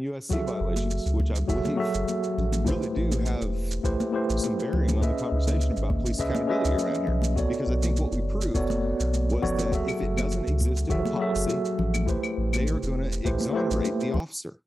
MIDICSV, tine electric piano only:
0, 0, Header, 1, 2, 480
1, 0, Start_track
1, 0, Key_signature, 3, "minor"
1, 0, Tempo, 588235
1, 257, Time_signature, 4, 2, 24, 8
1, 11589, End_track
2, 0, Start_track
2, 0, Title_t, "Tine electric piano"
2, 0, Program_c, 0, 4
2, 240, Note_on_c, 0, 54, 68
2, 248, Note_on_c, 0, 66, 59
2, 257, Note_on_c, 0, 68, 62
2, 263, Note_on_c, 0, 69, 60
2, 271, Note_on_c, 0, 76, 75
2, 425, Control_c, 0, 64, 127
2, 1181, Note_off_c, 0, 54, 0
2, 1185, Note_off_c, 0, 66, 0
2, 1190, Note_off_c, 0, 68, 0
2, 1193, Note_off_c, 0, 69, 0
2, 1197, Note_off_c, 0, 76, 0
2, 1204, Note_on_c, 0, 54, 72
2, 1210, Note_on_c, 0, 66, 62
2, 1213, Note_on_c, 0, 68, 62
2, 1215, Note_on_c, 0, 69, 65
2, 1221, Note_on_c, 0, 76, 77
2, 1424, Note_off_c, 0, 54, 0
2, 1427, Note_off_c, 0, 66, 0
2, 1428, Note_off_c, 0, 68, 0
2, 1429, Note_off_c, 0, 69, 0
2, 1432, Note_off_c, 0, 76, 0
2, 1439, Note_on_c, 0, 54, 71
2, 1445, Note_on_c, 0, 66, 65
2, 1454, Note_on_c, 0, 68, 61
2, 1462, Note_on_c, 0, 69, 63
2, 1469, Note_on_c, 0, 76, 77
2, 2141, Note_off_c, 0, 54, 0
2, 2144, Note_off_c, 0, 66, 0
2, 2148, Note_off_c, 0, 68, 0
2, 2152, Note_off_c, 0, 69, 0
2, 2156, Note_off_c, 0, 76, 0
2, 2159, Note_on_c, 0, 57, 70
2, 2168, Note_on_c, 0, 64, 63
2, 2176, Note_on_c, 0, 67, 60
2, 2182, Note_on_c, 0, 71, 62
2, 2187, Control_c, 0, 64, 0
2, 2189, Note_on_c, 0, 72, 75
2, 2347, Control_c, 0, 64, 127
2, 3101, Note_off_c, 0, 57, 0
2, 3106, Note_off_c, 0, 64, 0
2, 3109, Note_off_c, 0, 67, 0
2, 3113, Note_off_c, 0, 71, 0
2, 3116, Note_off_c, 0, 72, 0
2, 3129, Note_on_c, 0, 57, 73
2, 3134, Note_on_c, 0, 64, 63
2, 3138, Note_on_c, 0, 67, 69
2, 3140, Note_on_c, 0, 71, 66
2, 3145, Note_on_c, 0, 72, 83
2, 3346, Note_off_c, 0, 57, 0
2, 3348, Note_off_c, 0, 64, 0
2, 3351, Note_off_c, 0, 67, 0
2, 3352, Note_off_c, 0, 71, 0
2, 3354, Note_off_c, 0, 72, 0
2, 3363, Note_on_c, 0, 57, 71
2, 3370, Note_on_c, 0, 64, 64
2, 3376, Note_on_c, 0, 67, 63
2, 3384, Note_on_c, 0, 71, 60
2, 3393, Note_on_c, 0, 72, 78
2, 4063, Note_off_c, 0, 57, 0
2, 4066, Note_off_c, 0, 64, 0
2, 4069, Note_off_c, 0, 67, 0
2, 4074, Note_off_c, 0, 71, 0
2, 4078, Note_off_c, 0, 72, 0
2, 4079, Note_on_c, 0, 61, 66
2, 4088, Note_on_c, 0, 68, 62
2, 4094, Note_on_c, 0, 71, 61
2, 4101, Note_on_c, 0, 75, 66
2, 4108, Control_c, 0, 64, 0
2, 4109, Note_on_c, 0, 76, 76
2, 4256, Control_c, 0, 64, 127
2, 5021, Note_off_c, 0, 61, 0
2, 5025, Note_off_c, 0, 68, 0
2, 5029, Note_off_c, 0, 71, 0
2, 5032, Note_off_c, 0, 75, 0
2, 5036, Note_off_c, 0, 76, 0
2, 5048, Note_on_c, 0, 61, 70
2, 5053, Note_on_c, 0, 68, 65
2, 5055, Note_on_c, 0, 71, 67
2, 5061, Note_on_c, 0, 75, 68
2, 5063, Note_on_c, 0, 76, 79
2, 5265, Note_off_c, 0, 61, 0
2, 5268, Note_off_c, 0, 68, 0
2, 5269, Note_off_c, 0, 71, 0
2, 5272, Note_off_c, 0, 75, 0
2, 5273, Note_off_c, 0, 76, 0
2, 5280, Note_on_c, 0, 61, 74
2, 5288, Note_on_c, 0, 68, 66
2, 5296, Note_on_c, 0, 71, 67
2, 5303, Note_on_c, 0, 75, 66
2, 5312, Note_on_c, 0, 76, 80
2, 5982, Note_off_c, 0, 61, 0
2, 5985, Note_off_c, 0, 68, 0
2, 5990, Note_off_c, 0, 71, 0
2, 5993, Note_off_c, 0, 75, 0
2, 5997, Note_off_c, 0, 76, 0
2, 6002, Note_on_c, 0, 59, 67
2, 6008, Note_on_c, 0, 66, 62
2, 6017, Note_on_c, 0, 69, 63
2, 6023, Note_on_c, 0, 73, 62
2, 6028, Control_c, 0, 64, 0
2, 6033, Note_on_c, 0, 74, 74
2, 6156, Control_c, 0, 64, 127
2, 6943, Note_off_c, 0, 59, 0
2, 6945, Note_off_c, 0, 66, 0
2, 6950, Note_off_c, 0, 69, 0
2, 6953, Note_off_c, 0, 73, 0
2, 6958, Note_off_c, 0, 74, 0
2, 6971, Note_on_c, 0, 59, 74
2, 6974, Note_on_c, 0, 66, 63
2, 6978, Note_on_c, 0, 69, 64
2, 6981, Note_on_c, 0, 73, 65
2, 6986, Note_on_c, 0, 74, 77
2, 7187, Note_off_c, 0, 59, 0
2, 7189, Note_off_c, 0, 66, 0
2, 7191, Note_off_c, 0, 69, 0
2, 7192, Note_off_c, 0, 73, 0
2, 7194, Note_off_c, 0, 74, 0
2, 7688, Note_on_c, 0, 59, 83
2, 7691, Note_on_c, 0, 66, 77
2, 7694, Note_on_c, 0, 69, 74
2, 7699, Note_on_c, 0, 73, 76
2, 7702, Note_on_c, 0, 74, 92
2, 7905, Note_off_c, 0, 59, 0
2, 7907, Note_off_c, 0, 66, 0
2, 7908, Note_off_c, 0, 69, 0
2, 7911, Note_off_c, 0, 73, 0
2, 7912, Note_off_c, 0, 74, 0
2, 7925, Note_on_c, 0, 54, 66
2, 7930, Note_on_c, 0, 66, 65
2, 7939, Note_on_c, 0, 68, 62
2, 7946, Note_on_c, 0, 69, 66
2, 7948, Control_c, 0, 64, 0
2, 7955, Note_on_c, 0, 76, 75
2, 8087, Control_c, 0, 64, 127
2, 8864, Note_off_c, 0, 54, 0
2, 8867, Note_off_c, 0, 66, 0
2, 8871, Note_off_c, 0, 68, 0
2, 8875, Note_off_c, 0, 69, 0
2, 8879, Note_off_c, 0, 76, 0
2, 8891, Note_on_c, 0, 54, 70
2, 8894, Note_on_c, 0, 66, 70
2, 8898, Note_on_c, 0, 68, 65
2, 8903, Note_on_c, 0, 69, 63
2, 8905, Note_on_c, 0, 76, 82
2, 9107, Note_off_c, 0, 54, 0
2, 9109, Note_off_c, 0, 66, 0
2, 9110, Note_off_c, 0, 68, 0
2, 9113, Note_off_c, 0, 69, 0
2, 9114, Note_off_c, 0, 76, 0
2, 9121, Note_on_c, 0, 54, 67
2, 9131, Note_on_c, 0, 66, 61
2, 9136, Note_on_c, 0, 68, 65
2, 9144, Note_on_c, 0, 69, 66
2, 9152, Note_on_c, 0, 76, 78
2, 9822, Note_off_c, 0, 54, 0
2, 9827, Note_off_c, 0, 66, 0
2, 9830, Note_off_c, 0, 68, 0
2, 9834, Note_off_c, 0, 69, 0
2, 9838, Note_off_c, 0, 76, 0
2, 9840, Note_on_c, 0, 57, 67
2, 9847, Note_on_c, 0, 64, 65
2, 9855, Note_on_c, 0, 67, 65
2, 9861, Note_on_c, 0, 71, 64
2, 9868, Control_c, 0, 64, 0
2, 9869, Note_on_c, 0, 72, 75
2, 10020, Control_c, 0, 64, 127
2, 10781, Note_off_c, 0, 57, 0
2, 10785, Note_off_c, 0, 64, 0
2, 10789, Note_off_c, 0, 67, 0
2, 10792, Note_off_c, 0, 71, 0
2, 10796, Note_off_c, 0, 72, 0
2, 10809, Note_on_c, 0, 57, 72
2, 10813, Note_on_c, 0, 64, 65
2, 10817, Note_on_c, 0, 67, 68
2, 10820, Note_on_c, 0, 71, 68
2, 10824, Note_on_c, 0, 72, 83
2, 11026, Note_off_c, 0, 57, 0
2, 11028, Note_off_c, 0, 64, 0
2, 11030, Note_off_c, 0, 67, 0
2, 11032, Note_off_c, 0, 71, 0
2, 11034, Note_off_c, 0, 72, 0
2, 11042, Note_on_c, 0, 57, 76
2, 11049, Note_on_c, 0, 64, 62
2, 11057, Note_on_c, 0, 67, 67
2, 11064, Note_on_c, 0, 71, 64
2, 11072, Note_on_c, 0, 72, 77
2, 11589, Note_off_c, 0, 57, 0
2, 11589, Note_off_c, 0, 64, 0
2, 11589, Note_off_c, 0, 67, 0
2, 11589, Note_off_c, 0, 71, 0
2, 11589, Note_off_c, 0, 72, 0
2, 11589, End_track
0, 0, End_of_file